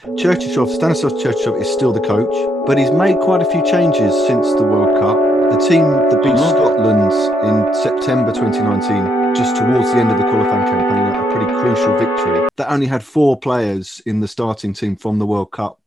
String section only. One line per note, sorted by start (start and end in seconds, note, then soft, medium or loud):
0.04 2.62 B3 medium
0.04 5.55 G#4 medium
0.04 2.62 A4 medium
0.04 8.33 C#5 medium
2.65 8.33 D4 medium
2.65 8.33 F#4 medium
2.65 8.33 E5 medium
8.36 12.49 B3 medium
8.36 11.11 G4 medium
8.36 12.49 A4 medium
8.36 11.11 F#5 medium
11.14 12.49 G#4 medium
11.14 12.49 C#5 medium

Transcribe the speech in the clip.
Cherchesov, Stanislav Cherchesov is still the coach, but he's made quite a few changes since the World Cup. The team that beat mm-hmm. Scotland in September 2019 just towards the end of the qualifying campaign, a, a pretty crucial victory that only had four players in the starting team from the World Cup